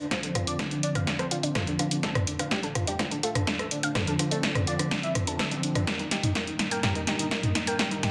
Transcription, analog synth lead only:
0.11 0.17 C5 medium
0.23 0.29 D4 medium
0.35 0.41 D4 medium
0.47 0.53 D5 medium
0.59 0.65 D4 medium
0.71 0.77 D4 medium
0.83 0.89 D5 medium
0.95 1.01 D4 medium
1.07 1.13 D4 medium
1.19 1.25 C5 medium
1.31 1.37 D4 medium
1.43 1.49 D4 medium
1.55 1.61 A4 medium
1.67 1.73 D4 medium
1.79 1.85 D4 medium
1.91 1.98 D4 medium
2.03 2.09 A4 loud
2.15 2.21 D4 medium
2.27 2.33 D4 medium
2.39 2.46 D4 medium
2.51 2.58 G4 medium
2.63 2.70 D4 medium
2.75 2.82 D4 medium
2.87 2.94 G4 loud
2.99 3.06 D4 medium
3.11 3.17 D4 medium
3.23 3.30 A4 medium
3.35 3.42 D4 medium
3.47 3.54 D4 medium
3.59 3.66 A4 medium
3.71 3.78 D4 medium
3.83 3.90 D4 medium
3.95 4.01 A4 medium
4.07 4.13 D4 medium
4.19 4.25 D4 medium
4.31 4.37 A4 medium
4.43 4.49 D4 medium
4.55 4.61 D4 medium
4.67 4.73 D5 medium
4.79 4.85 D4 medium
4.91 4.97 D4 medium
5.03 5.10 E5 medium
5.15 5.22 D4 medium
5.27 5.34 D4 medium
5.39 5.46 E5 medium
5.51 5.58 D4 medium
5.63 5.70 D4 medium
5.75 5.81 D4 medium
5.87 5.94 A#4 medium
6.00 6.06 D#4 medium
6.11 6.18 D#4 medium
6.23 6.30 D#4 medium
6.35 6.42 A#4 medium
6.47 6.54 D#4 medium
6.59 6.65 D#4 medium
6.71 6.78 A#4 medium
6.83 6.90 A#4 medium
6.96 7.02 D#4 medium
7.07 7.14 D#4 medium
7.20 7.26 D#4 medium
7.32 7.38 A#4 medium
7.44 7.50 D#4 medium
7.55 7.62 D#4 medium
7.68 7.74 A#4 medium
7.79 7.86 A#4 loud
7.91 7.98 D#4 medium
8.04 8.10 D#4 medium

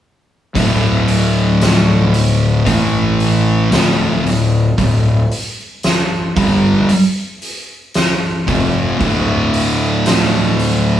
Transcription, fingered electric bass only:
0.55 2.63 D1 medium
2.67 3.68 A1 medium
3.72 4.21 D1 loud
4.25 4.74 D1 medium
4.78 5.27 D1 medium
6.36 6.86 G1 medium
8.48 8.97 F1 medium
9.00 10.99 D1 medium

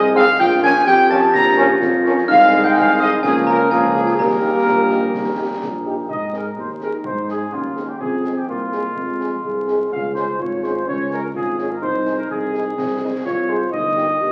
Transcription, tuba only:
0.00 0.32 C2 medium
0.40 0.79 A#1 medium
0.87 1.27 F2 medium
1.34 1.74 A#1 loud
1.81 2.21 F2 medium
2.29 2.69 C2 loud
2.77 3.16 C2 medium
3.24 3.64 C#2 medium
3.72 4.11 C#2 medium
4.19 4.59 D#2 medium
4.66 5.06 A#1 medium
5.14 5.54 D#2 medium
5.62 6.02 A#1 medium
6.09 6.49 G#2 soft
6.57 6.93 D#2 medium
7.05 7.45 G#2 soft
7.53 7.93 D#2 soft
8.00 8.40 F2 medium
8.48 8.88 C2 medium
8.97 9.36 F2 medium
9.44 9.84 C2 soft
9.92 10.32 C#2 medium
10.39 10.79 G#1 medium
10.87 11.27 C#2 soft
11.34 11.74 G#1 medium
11.82 12.22 C2 medium
12.30 12.70 C2 medium
12.78 13.18 C2 medium
13.26 13.65 C2 medium
13.73 14.13 G1 medium
14.21 14.32 G1 medium

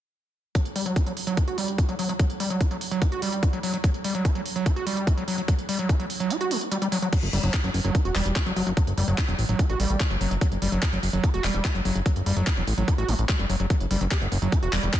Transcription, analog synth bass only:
7.23 7.29 F#1 medium
7.33 7.39 F#1 loud
7.43 7.49 F#1 medium
7.64 7.70 F#1 medium
7.74 7.80 F#1 loud
7.85 7.90 F#1 medium
8.05 8.11 E1 medium
8.15 8.21 E1 loud
8.26 8.32 E1 loud
8.46 8.52 F#1 medium
8.56 8.62 F#1 loud
8.67 8.73 F#1 medium
8.87 8.93 F#1 medium
8.97 9.03 F#1 loud
9.08 9.14 F#1 medium
9.28 9.34 E1 medium
9.39 9.45 A1 loud
9.49 9.55 A1 medium
9.69 9.75 A1 medium
9.80 9.86 A1 loud
9.90 9.96 A1 medium
10.11 10.16 F#1 medium
10.21 10.27 F#1 loud
10.31 10.37 F#1 medium
10.52 10.58 F#1 medium
10.62 10.68 F#1 loud
10.72 10.78 F#1 medium
10.93 10.99 F#1 medium
11.03 11.09 F#1 loud
11.13 11.19 F#1 medium
11.34 11.40 E1 medium
11.44 11.50 E1 loud
11.54 11.60 E1 loud
11.75 11.81 F#1 medium
11.85 11.91 F#1 loud
11.95 12.01 F#1 medium
12.16 12.22 F#1 medium
12.26 12.32 F#1 loud
12.37 12.43 F#1 medium
12.57 12.63 E1 medium
12.67 12.73 A1 loud
12.78 12.84 A1 medium
12.98 13.04 A1 medium
13.08 13.14 A1 loud
13.19 13.25 A1 medium
13.39 13.45 F#1 medium
13.50 13.56 F#1 loud
13.60 13.66 F#1 medium
13.80 13.86 F#1 medium
13.91 13.97 F#1 loud
14.01 14.07 F#1 medium
14.21 14.27 F#1 medium
14.32 14.38 F#1 loud
14.42 14.48 F#1 medium
14.63 14.69 E1 medium
14.73 14.79 E1 loud
14.83 14.89 E1 loud

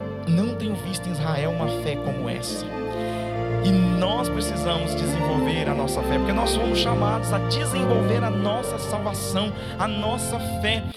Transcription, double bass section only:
0.00 0.70 G1 medium
0.72 2.47 A#1 medium
2.47 3.33 A1 medium
3.35 4.23 A#1 medium
4.24 5.93 D2 medium
5.97 6.82 C2 medium
6.84 7.72 A#1 medium
7.73 8.58 A1 medium
8.60 9.49 G1 medium
9.51 10.92 F1 medium

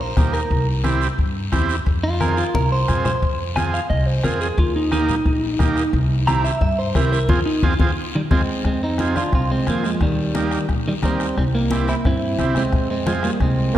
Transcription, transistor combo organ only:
0.17 0.41 A#3 medium
0.17 0.41 D#4 medium
0.17 0.41 G4 medium
0.84 1.08 C4 medium
0.84 1.08 E4 medium
0.84 1.08 G4 loud
1.52 1.76 C4 medium
1.52 1.76 E4 medium
1.52 1.76 G4 loud
2.20 2.44 C4 medium
2.20 2.44 F4 medium
2.20 2.45 G#4 medium
2.88 3.12 C4 medium
2.88 3.12 F4 medium
2.88 3.12 G#4 medium
3.57 3.80 C4 medium
3.57 3.80 F4 medium
3.57 3.80 G#4 medium
4.24 4.48 C4 medium
4.24 4.48 F4 medium
4.24 4.48 G#4 medium
4.91 5.15 A#3 medium
4.91 5.15 D#4 medium
4.91 5.16 G4 medium
5.59 5.83 A#3 medium
5.59 5.83 D#4 medium
5.59 5.84 G4 loud
6.27 6.51 C4 medium
6.27 6.51 E4 medium
6.27 6.51 G4 medium
6.95 7.19 C4 medium
6.95 7.19 E4 medium
6.95 7.20 G4 medium
7.29 7.40 C4 loud
7.29 7.40 F4 loud
7.29 7.40 G#4 loud
7.63 7.74 C4 loud
7.63 7.74 F4 loud
7.63 7.74 G#4 loud
7.81 7.91 C4 loud
7.81 7.91 F4 loud
7.81 7.91 G#4 loud
8.31 8.42 C4 loud
8.31 8.42 F4 loud
8.31 8.42 G#4 loud
9.00 9.23 C4 medium
9.00 9.23 F4 medium
9.00 9.23 G#4 medium
9.67 9.91 C4 medium
9.67 9.91 F4 medium
9.67 9.91 G#4 medium
10.35 10.59 A#3 medium
10.35 10.59 D#4 medium
10.35 10.59 G4 medium
11.03 11.27 A#3 medium
11.03 11.27 D#4 medium
11.03 11.27 G4 medium
11.71 11.95 C4 medium
11.71 11.95 E4 medium
11.71 11.95 G4 medium
12.39 12.63 C4 medium
12.39 12.63 E4 medium
12.39 12.63 G4 medium
13.07 13.31 C4 medium
13.07 13.31 F4 medium
13.07 13.31 G#4 medium

